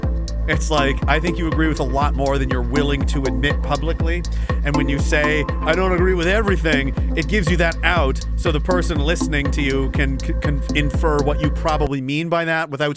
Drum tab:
HH |-x-x-x-x|-x-x-x-x|-x-x-x-x|-x-x-x-x|
SD |--r---r-|--r---r-|--r---r-|--r---r-|
BD |o-o-o-o-|o-o-o-o-|o-o-o-o-|o-o-o-o-|

HH |-x-x-x-x|-x-x-x-x|
SD |--r---r-|--r---r-|
BD |o-o-o-o-|o-o-o-o-|